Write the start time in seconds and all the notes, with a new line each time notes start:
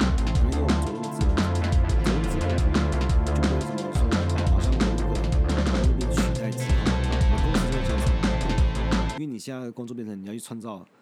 Already playing: C2 C3 A3 C4 A5 C6
0.01 snare, closed hi-hat
0.09 kick
0.18 A1, closed hi-hat
0.27 snare
0.35 D2 D3 E4 F4 C5, kick, closed hi-hat
0.52 closed hi-hat
0.69 snare, closed hi-hat
0.87 closed hi-hat
0.95 closed hi-hat
1.03 closed hi-hat
1.21 D2, kick, closed hi-hat
1.25 A5, closed hi-hat
1.38 F2, snare, closed hi-hat
1.55 closed hi-hat
1.64 snare
1.72 kick, closed hi-hat
1.89 A1, kick, snare, closed hi-hat
1.98 snare
2.06 snare, closed hi-hat
2.24 closed hi-hat
2.41 F2, closed hi-hat
2.50 snare
2.58 D2, kick, snare, closed hi-hat
2.75 snare, closed hi-hat
2.92 C2, closed hi-hat
3.01 snare
3.09 D2, kick, closed hi-hat
3.27 closed hi-hat
3.44 snare, closed hi-hat
3.61 closed hi-hat
3.70 closed hi-hat
3.78 closed hi-hat
3.95 D2, kick, snare, closed hi-hat
4.12 F2, snare, closed hi-hat
4.20 snare, closed hi-hat
4.29 closed hi-hat
4.38 snare, closed hi-hat
4.47 kick, closed hi-hat
4.63 A1, kick, snare, closed hi-hat
4.72 snare
4.81 snare, closed hi-hat
4.98 closed hi-hat
5.15 A1, closed hi-hat
5.24 snare
5.32 D2, kick, snare, closed hi-hat
5.49 snare, closed hi-hat
5.58 snare
5.67 snare, closed hi-hat
5.75 snare
5.83 A1 B2 C3 A3, kick, closed hi-hat
6.01 closed hi-hat
6.18 snare, closed hi-hat
6.35 closed hi-hat
6.44 closed hi-hat
6.52 closed hi-hat
6.61 A3 E4 A4
6.69 A1, kick, closed hi-hat
6.78 closed hi-hat
6.86 C2, snare, closed hi-hat
7.03 closed hi-hat
7.12 snare
7.21 kick, closed hi-hat
7.38 E1, kick, snare, closed hi-hat
7.46 snare
7.55 snare, closed hi-hat
7.72 A3 E4 A4, closed hi-hat
7.89 C2, closed hi-hat
7.98 snare
8.07 A1, kick, snare, closed hi-hat
8.23 snare, closed hi-hat
8.41 E1, closed hi-hat
8.49 snare
8.58 A1 C4, kick, closed hi-hat
8.75 closed hi-hat
8.92 snare, closed hi-hat
9.09 closed hi-hat